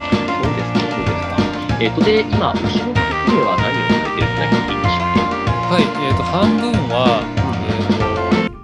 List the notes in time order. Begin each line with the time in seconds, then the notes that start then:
Already playing: F1 F2 D4
0.11 D3 A#3 D4 F4 D5 F5 A#5, kick, snare, ride
0.27 D4 F4 D5 F5 A#5, muted upright bass stroke, ride
0.43 A#1 A#2 D4 D5 F5 A#5, kick, ride
0.59 D5 F5 G#5, ride
0.74 D3 A#3 D4 F4 D5 F5 A#5, snare, ride
0.90 D4 F4 D5 F5 A#5, muted upright bass stroke, ride
1.06 F1 F2 D5 F5 A#5, kick, ride
1.22 D5 F5 G5, ride
1.38 D3 A#3 D4 F4 D5 F5 A#5, kick, snare, ride
1.53 D4 F4 D5 F5 C6, muted upright bass stroke, ride
1.69 A#1 A#2 D5 F5 G#5, kick, ride
1.84 D5 F5 A#5, ride
2.00 D3 A#3 D4 F4 D5 F5 A#5, snare, ride
2.16 D4 F4 D5 F5 A#5, muted upright bass stroke, ride
2.32 F1 C3 D5 F5 A#5, kick, snare
2.48 D5 F5 A#5
2.54 snare
2.63 D3 D5 F5 A#5, kick, snare
2.75 snare
2.79 D5 F5 A#5, muted upright bass stroke
2.95 D#2 D#3 A#4 D#5 G5 A#5, kick, ride
3.10 G4 D#5 G5 A#5, ride
3.26 D#3 A#3 D#4 G4 C5 D#5 G5 A#5, snare, ride
3.42 D#4 G4 D#5 G5 A#5, muted upright bass stroke, ride
3.57 A#1 A#2 A#4 D#5 G5 A#5, kick, ride
3.73 D#5 G5 A#5, ride
3.89 D#3 A#3 D#4 G4 D#5 G5 A#5, kick, snare, ride
4.05 D#4 G4 D#5 G5 A#5, muted upright bass stroke, ride
4.20 A#1 A#2 A#4 D5 F5 A#5, kick, ride
4.36 D5 F5 G#5, ride
4.52 D3 A#3 D4 F4 D5 F5 C6, snare, ride
4.68 D4 F4 G4 D5 F5 A#5, muted upright bass stroke, ride
4.83 F2 F4 D5 F5 A#5, kick, ride
4.99 F4 D5 F5 G5, ride
5.15 D3 A#3 D4 F4 D5 F5 G#5, kick, snare, ride
5.31 G4 D5 F5 A#5, muted upright bass stroke, snare, ride
5.46 A#1 A#2 F4 D5 F5 G#5, kick, ride
5.63 D5 F5 A#5, ride
5.78 D3 A#3 D4 F4 D5 F5 A#5, snare, ride
5.94 D4 F4 D5 F5 A#5, ride
6.10 F2 D5 F5 A#5, kick, ride
6.26 D5 F5 G5, ride
6.42 D3 A#3 D4 F4 D5 F5 G#5, kick, snare, ride
6.58 D4 F4 D5 F5 A#5, muted upright bass stroke, ride
6.73 A#1 A#2 D5 F5 A#5, kick, ride
6.89 D5 F5 G#5, ride
7.05 D3 A#3 D4 F4 D5 F5 A#5, snare, ride
7.21 D4 F4 D5 F5 A#5, muted upright bass stroke, ride
7.37 F2 G#2 D5 F5 A#5, kick, ride
7.52 D5 F5 A#5, ride
7.68 G2 D5 F5 A#5, kick, snare
7.79 snare
7.84 D5 F5 A#5, muted upright bass stroke
7.89 snare
8.00 F1 F2 G4 C5 F5 A5, kick, ride
8.16 F4 C5 F5 A5, ride
8.31 F3 A3 C4 F4 A4 C5 F5 A5, snare, ride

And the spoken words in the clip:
そうですか、そうですか。えっ、と、で、今、お仕事的には何をされてるってのは聞いていいんでしたっけ？はい、えっ、と、半分は、うんうんえっ、と、